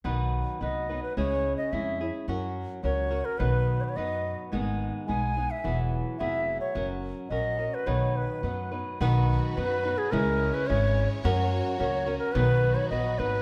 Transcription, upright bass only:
X:1
M:2/4
L:1/8
Q:1/4=108
K:B
V:1 name="Upright bass" clef=bass
B,,,2 =C,,2 | C,,2 ^E,,2 | F,,2 C,,2 | B,,,2 F,,2 |
G,,,2 B,,,2 | E,,,2 ^E,,,2 | F,,,2 A,,,2 | B,,,2 F,,2 |
B,,,2 F,,2 | C,,2 G,,,2 | F,,2 C,,2 | B,,,2 A,,, G,,, |]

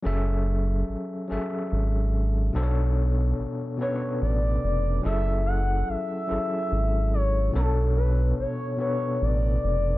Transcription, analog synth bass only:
X:1
M:6/8
L:1/8
Q:3/8=48
K:F#m
V:1 name="Analog synth bass" clef=bass
F,,,2 G,,, G,,, G,,,2 | B,,,2 A,,, z A,,, ^E,,, | F,,,2 G,,, G,,, G,,,2 | B,,,2 A,,, z A,,, ^E,,, |]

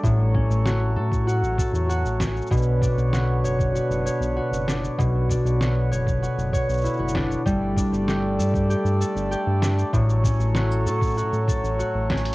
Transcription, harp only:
X:1
M:4/4
L:1/16
Q:1/4=97
K:Bm
V:1 name="Harp"
A,,2 C2 F2 A2 F2 A2 F2 C2 | B,,2 D2 F2 c2 F2 c2 F2 D2 | B,,2 D2 F2 c2 F2 c2 E F D2 | G,2 D2 G2 A2 G2 A2 G2 D2 |
A,,2 C2 F2 A2 F2 A2 F2 C2 |]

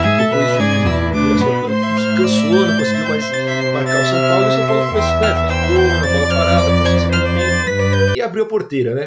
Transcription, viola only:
X:1
M:3/4
L:1/8
Q:1/4=110
K:C
V:1 name="Viola"
e2 d2 B2 | c2 d2 c2- | c2 e4 | [K:Ddor] e2 c2 d2- |
d2 c2 B2 |]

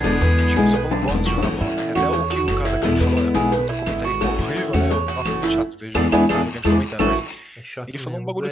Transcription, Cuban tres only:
X:1
M:4/4
L:1/8
Q:1/4=173
K:A
V:1 name="Cuban tres"
D B2 G B D2 F | z E2 F c F2 E | E B2 G B E2 F- | F E2 F c F2 E |
z2 [DEG] [DEG] [DEG] z [DEG] z | [A,EF] z6 z |]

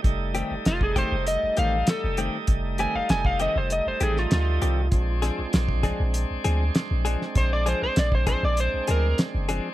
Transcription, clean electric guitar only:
X:1
M:4/4
L:1/8
Q:1/4=98
K:Fmix
V:1 name="Clean electric guitar"
z [E,A,CG] z [E,A,CG] z [E,A,CG] z [E,A,CG] | z [E,A,CG] z [E,A,CG] z [E,A,CG] z [E,A,CG] | z [F,CD_A] z [F,CDA] z [F,CDA] z [F,CDA] | z [F,CD_A] z [F,CDA] z [F,CDA] z [F,CDA] |]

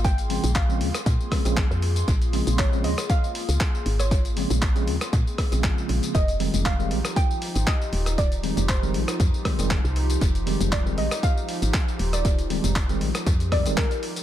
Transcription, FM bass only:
X:1
M:4/4
L:1/16
Q:"Swing 16ths" 1/4=118
K:Bbdor
V:1 name="FM bass" clef=bass
A,,,3 B,,,3 E,, z B,, z2 B,,,2 F,,3 | B,,,3 B,,,3 E,, z4 D,, z2 A,,,2- | A,,,3 B,,,3 E,, z B,, z2 B,,,2 z B,,, z | F,,,3 F,,,3 B,,, z4 A,,, z2 E,,,2- |
E,,,3 F,,,3 B,,, z F,, z2 F,,,2 C,,3 | F,,,3 F,,,3 B,,, z4 A,,, z2 E,,,2- | E,,,3 F,,,3 B,,, z F,,3 F,,, z4 |]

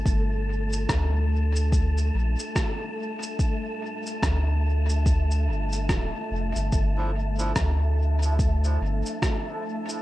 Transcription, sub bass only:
X:1
M:4/4
L:1/16
Q:"Swing 16ths" 1/4=72
K:Gdor
V:1 name="Sub bass" clef=bass
G,,,4 D,,6 B,,, z4 z | z4 D,,6 G,,,2 D,,, z F,,, G,,, | G,,,4 D,,6 G,,, z4 z |]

